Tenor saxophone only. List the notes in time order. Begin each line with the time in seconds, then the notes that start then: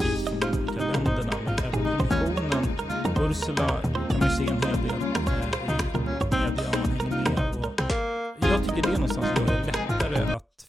0.01 G#4
0.43 F4
0.80 D#4
1.06 D#4
1.48 F4
1.85 D#4
2.11 C#4
2.52 C#4
2.90 F4
3.16 D#4
3.58 C#4
3.95 C4
4.22 F4
4.64 D#4
5.01 C#4
5.27 C#4
5.69 D#4
6.07 C#4
6.32 C4
6.74 C4
7.12 F4
7.38 D#4
7.80 C4
7.91 A#3
8.43 G#4
8.85 F4
9.22 D#4
9.48 D#4
9.90 F4
10.28 D#4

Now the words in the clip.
dit från de olika länderna, men även kommissionen, Ursula kan man ju se en hel del eh, i media om man hänger med. Och jag tycker det någonstans gör det lättare att